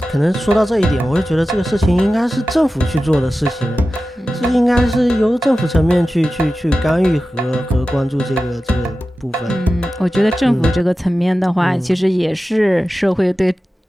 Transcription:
0.02 bombo rim medium
0.02 cowbell soft
0.02 djembe slap medium
0.34 cowbell soft
0.34 high conga medium
0.51 bombo rim medium
0.51 cowbell soft
0.51 high conga soft
0.51 djembe tone medium
0.83 bombo low medium
0.83 cowbell medium
0.83 djembe slap soft
0.83 low conga medium
0.83 djembe bass medium
1.00 bombo rim medium
1.00 djembe slap soft
1.00 high conga medium
1.16 bombo rim soft
1.16 cowbell soft
1.16 djembe tone medium
1.34 high conga soft
1.49 bombo rim medium
1.49 cowbell soft
1.49 high conga soft
1.65 cowbell soft
1.65 high conga medium
1.82 bombo low medium
1.82 djembe tone medium
1.82 djembe bass medium
1.82 low conga medium
1.98 bombo rim medium
1.98 cowbell soft
1.98 djembe slap soft
2.31 cowbell soft
2.31 high conga medium
2.48 bombo rim loud
2.48 cowbell soft
2.48 djembe tone medium
2.48 high conga soft
2.80 bombo low medium
2.80 cowbell medium
2.80 djembe slap soft
2.80 low conga medium
2.80 djembe bass medium
2.97 bombo rim medium
2.97 djembe slap soft
2.97 high conga soft
3.13 bombo rim soft
3.13 cowbell soft
3.13 djembe tone medium
3.30 high conga soft
3.45 bombo rim medium
3.45 cowbell soft
3.45 high conga soft
3.61 cowbell soft
3.61 high conga medium
3.78 bombo low medium
3.78 djembe tone medium
3.78 djembe bass medium
3.78 low conga medium
3.94 bombo rim medium
3.94 cowbell soft
3.94 djembe slap medium
4.27 cowbell soft
4.27 high conga medium
4.43 bombo rim medium
4.43 cowbell soft
4.43 high conga soft
4.43 djembe tone medium
4.77 bombo low medium
4.77 cowbell medium
4.77 djembe slap soft
4.77 low conga medium
4.77 djembe bass medium
4.93 bombo rim medium
4.93 djembe slap soft
4.93 high conga medium
5.10 cowbell medium
5.10 djembe tone medium
5.10 high conga soft
5.27 high conga soft
5.42 bombo rim medium
5.42 cowbell soft
5.42 high conga soft
5.58 cowbell soft
5.58 high conga medium
5.75 bombo rim soft
5.75 bombo low medium
5.75 djembe tone medium
5.75 djembe bass medium
5.75 low conga medium
5.91 bombo rim medium
5.91 cowbell soft
5.91 djembe slap medium
6.07 djembe slap soft
6.07 high conga soft
6.24 cowbell soft
6.24 djembe slap soft
6.24 high conga medium
6.40 bombo rim medium
6.40 cowbell soft
6.40 djembe tone medium
6.40 high conga soft
6.72 bombo low medium
6.72 cowbell medium
6.72 djembe slap soft
6.72 djembe bass medium
6.72 low conga medium
6.88 bombo rim medium
6.88 djembe slap medium
6.88 high conga soft
7.04 bombo rim soft
7.04 cowbell soft
7.04 djembe tone medium
7.21 high conga soft
7.37 bombo rim medium
7.37 cowbell soft
7.37 high conga soft
7.53 cowbell soft
7.53 high conga medium
7.70 bombo low medium
7.70 djembe tone medium
7.70 low conga medium
7.70 djembe bass medium
7.87 bombo rim medium
7.87 cowbell soft
7.87 djembe slap medium
8.20 cowbell soft
8.20 high conga medium
8.36 bombo rim medium
8.36 cowbell soft
8.36 high conga soft
8.36 djembe tone medium
8.69 bombo low medium
8.69 cowbell medium
8.69 djembe slap soft
8.69 low conga medium
8.69 djembe bass medium
8.85 bombo rim medium
8.85 djembe slap soft
8.85 high conga soft
9.01 djembe tone medium
9.18 high conga soft
9.34 bombo rim medium
9.34 cowbell medium
9.34 high conga soft
9.50 cowbell soft
9.50 high conga medium
9.66 bombo low medium
9.66 djembe tone medium
9.66 low conga medium
9.66 djembe bass medium
9.83 bombo rim medium
9.83 cowbell medium
9.83 djembe slap medium
10.14 cowbell soft
10.14 high conga medium
10.31 bombo rim medium
10.31 cowbell soft
10.31 high conga soft
10.31 djembe tone medium
10.64 bombo low medium
10.64 cowbell medium
10.64 djembe slap soft
10.64 low conga medium
10.64 djembe bass medium

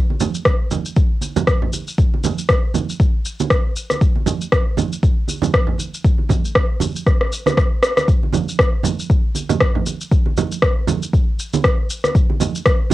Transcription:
0.10 high conga medium
0.20 high conga medium
0.20 low conga loud
0.20 shaker medium
0.35 shaker medium
0.45 kick loud
0.45 cross-stick loud
0.45 shaker soft
0.71 high conga medium
0.71 low conga medium
0.71 shaker medium
0.85 shaker soft
0.96 kick loud
0.96 shaker soft
1.21 high conga medium
1.21 shaker medium
1.36 high conga loud
1.36 low conga loud
1.36 shaker medium
1.47 kick loud
1.47 cross-stick loud
1.47 shaker soft
1.62 low conga medium
1.73 high conga medium
1.73 shaker medium
1.87 shaker soft
1.98 kick loud
1.98 shaker soft
2.14 high conga medium
2.23 high conga medium
2.23 low conga medium
2.23 shaker medium
2.38 shaker medium
2.49 kick loud
2.49 cross-stick loud
2.49 shaker soft
2.74 high conga loud
2.74 low conga medium
2.74 shaker medium
2.89 shaker soft
3.00 kick loud
3.00 shaker soft
3.25 shaker medium
3.40 high conga loud
3.40 shaker soft
3.50 kick loud
3.50 cross-stick loud
3.50 shaker soft
3.76 shaker medium
3.90 cross-stick medium
3.90 high conga medium
3.90 shaker soft
4.01 kick loud
4.01 shaker soft
4.16 high conga medium
4.26 high conga medium
4.26 low conga loud
4.26 shaker medium
4.41 shaker soft
4.52 kick loud
4.52 cross-stick loud
4.52 shaker soft
4.77 high conga loud
4.77 low conga loud
4.77 shaker medium
4.93 shaker soft
5.03 kick loud
5.03 shaker soft
5.28 high conga medium
5.28 shaker medium
5.42 high conga loud
5.42 low conga loud
5.42 shaker soft
5.54 kick loud
5.54 cross-stick loud
5.54 shaker soft
5.67 low conga medium
5.78 high conga medium
5.78 shaker medium
5.94 shaker soft
6.05 kick loud
6.05 shaker soft
6.18 high conga medium
6.29 kick medium
6.29 high conga medium
6.29 low conga loud
6.29 shaker medium
6.45 shaker medium
6.55 kick loud
6.55 cross-stick loud
6.55 shaker soft
6.80 high conga medium
6.80 low conga loud
6.80 shaker medium
6.96 shaker soft
7.06 kick loud
7.06 cross-stick medium
7.06 shaker soft
7.21 cross-stick medium
7.32 shaker medium
7.46 cross-stick medium
7.46 high conga loud
7.46 shaker soft
7.57 kick loud
7.57 cross-stick medium
7.57 shaker soft
7.83 cross-stick loud
7.83 shaker medium
7.97 cross-stick medium
7.97 high conga medium
7.97 shaker medium
8.08 kick loud
8.08 shaker soft
8.23 high conga medium
8.33 high conga medium
8.33 low conga loud
8.33 shaker medium
8.49 shaker medium
8.59 kick loud
8.59 cross-stick loud
8.59 shaker soft
8.83 high conga medium
8.83 low conga loud
8.83 shaker medium
8.99 shaker soft
9.10 kick loud
9.10 shaker soft
9.35 high conga medium
9.35 shaker medium
9.49 high conga loud
9.49 low conga loud
9.49 shaker medium
9.61 kick loud
9.61 cross-stick loud
9.61 shaker soft
9.75 low conga medium
9.86 high conga medium
9.86 shaker medium
10.01 shaker medium
10.12 kick loud
10.12 shaker soft
10.26 high conga medium
10.37 high conga medium
10.37 low conga loud
10.37 shaker medium
10.52 shaker medium
10.62 kick loud
10.62 cross-stick loud
10.62 shaker soft
10.88 high conga loud
10.88 low conga loud
10.88 shaker loud
11.03 shaker medium
11.13 kick loud
11.13 shaker soft
11.39 shaker medium
11.53 high conga loud
11.53 shaker medium
11.64 kick loud
11.64 cross-stick loud
11.64 shaker soft
11.90 shaker loud
12.04 cross-stick medium
12.04 high conga medium
12.04 shaker medium
12.15 kick loud
12.15 shaker soft
12.30 high conga medium
12.40 high conga medium
12.40 low conga loud
12.40 shaker medium
12.55 shaker medium
12.66 kick loud
12.66 cross-stick loud
12.66 shaker soft
12.90 high conga loud

